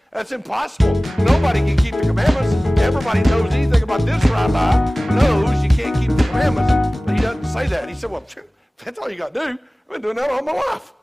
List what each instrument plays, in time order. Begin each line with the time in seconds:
0.80 fingered electric bass F#1, grand piano A3 E4 G#4, kick, closed hi-hat
0.94 closed hi-hat
1.04 grand piano F#3, clap, closed hi-hat, muted conga
1.18 fingered electric bass F#2, grand piano A3 E4 G#4, closed hi-hat
1.28 fingered electric bass E2, grand piano E4 G#4, kick, snare, clap, high conga
1.43 grand piano F#3, closed hi-hat
1.53 fingered electric bass C#2, grand piano E4 G#4, closed hi-hat
1.67 snare, closed hi-hat
1.78 kick, closed hi-hat, muted conga
1.92 grand piano A3 E4 G#4, closed hi-hat
2.03 fingered electric bass A1, closed hi-hat, muted conga
2.17 grand piano F#3, closed hi-hat
2.27 kick, snare, clap, high conga
2.40 fingered electric bass A1, grand piano A3 E4 G#4, closed hi-hat
2.51 fingered electric bass E1, grand piano F#3, open hi-hat, high conga
2.64 fingered electric bass F1, grand piano A3 E4 G#4, closed hi-hat
2.76 fingered electric bass F#1, grand piano A3 E4 G#4, kick, closed hi-hat, muted conga
2.91 closed hi-hat
3.00 grand piano F#3, clap, closed hi-hat, muted conga
3.14 fingered electric bass F#2, grand piano A3 E4 G#4, closed hi-hat
3.25 fingered electric bass E2, grand piano E4 G#4, kick, snare, clap, high conga
3.39 grand piano F#3, closed hi-hat
3.50 fingered electric bass C#2, grand piano E4 G#4, closed hi-hat
3.63 closed hi-hat
3.74 kick, closed hi-hat, muted conga
3.88 grand piano A3 E4 G#4, closed hi-hat
3.98 fingered electric bass A1, closed hi-hat, muted conga
4.12 grand piano F#3, closed hi-hat
4.22 fingered electric bass A1, kick, snare, clap, high conga
4.37 grand piano A3 E4 G#4, closed hi-hat
4.46 fingered electric bass G#1, grand piano G#2 D#3, open hi-hat, high conga
4.61 grand piano B3 D#4 F#4, closed hi-hat
4.70 grand piano B3 D#4 F#4, kick, closed hi-hat, muted conga
4.86 closed hi-hat
4.96 grand piano G#2 D#3, clap, closed hi-hat, muted conga
5.08 fingered electric bass G#2, grand piano B3 D#4 F#4, closed hi-hat
5.19 fingered electric bass D#2, grand piano D#4 F#4, kick, snare, clap, high conga
5.34 grand piano G#2 D#3, closed hi-hat
5.45 fingered electric bass C#2, grand piano D#4 F#4, closed hi-hat
5.60 closed hi-hat
5.70 kick, closed hi-hat, muted conga
5.84 grand piano B3 D#4 F#4, closed hi-hat
5.94 fingered electric bass B1, closed hi-hat, muted conga
6.08 grand piano G#2 D#3, closed hi-hat
6.18 kick, snare, clap, high conga
6.31 fingered electric bass G#1, grand piano B3 D#4 F#4, closed hi-hat
6.42 fingered electric bass F#1, grand piano G#2 D#3, open hi-hat, high conga
6.57 fingered electric bass G1, grand piano B3 D#4 F#4, closed hi-hat
6.69 fingered electric bass G#1, grand piano B3 D#4 F#4, kick, closed hi-hat
6.83 closed hi-hat
6.93 grand piano G#2 D#3, closed hi-hat, muted conga
7.07 fingered electric bass G#2, grand piano B3 D#4 F#4, closed hi-hat
7.18 grand piano D#4 F#4, kick, snare, clap, high conga
7.32 grand piano G#2 D#3, closed hi-hat
7.43 fingered electric bass D#2, grand piano D#4 F#4, closed hi-hat
7.57 closed hi-hat
7.66 kick, closed hi-hat, muted conga
7.81 grand piano B3 D#4 F#4, closed hi-hat
7.91 fingered electric bass C#2, closed hi-hat, muted conga
8.05 grand piano G#2 D#3, kick, closed hi-hat
8.16 fingered electric bass B1, kick, snare, clap, high conga
8.31 grand piano B3 D#4 F#4, closed hi-hat
8.41 fingered electric bass G1, grand piano G#2 D#3, open hi-hat, high conga
8.54 grand piano B3 D#4 F#4, closed hi-hat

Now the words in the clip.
That's impossible. Nobody can keep the commandments. Everybody knows anything about this rabbi knows you can't keep the commandments, but he doesn't say that. He said, well, that's all you got to do. I've been doing that all my life.